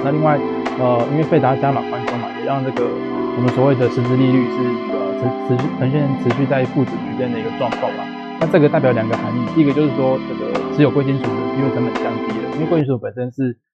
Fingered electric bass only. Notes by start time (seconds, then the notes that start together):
Already playing: A1
1.23 F#1
1.36 G1
2.77 C2
4.05 B1
5.60 A1
6.65 C2
7.00 G1
8.42 C2
9.47 E2
9.83 D2
10.53 E2
11.24 A1
12.30 C2
12.65 G1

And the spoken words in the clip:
那另外，呃，因为费达加码宽松嘛，也让这个我们所谓的实质利率是呃持持续呈现持续在负值区间的一个状况嘛。那这个代表两个含义，第一个就是说，这个持有贵金属的机会成本降低了，因为贵金属本身是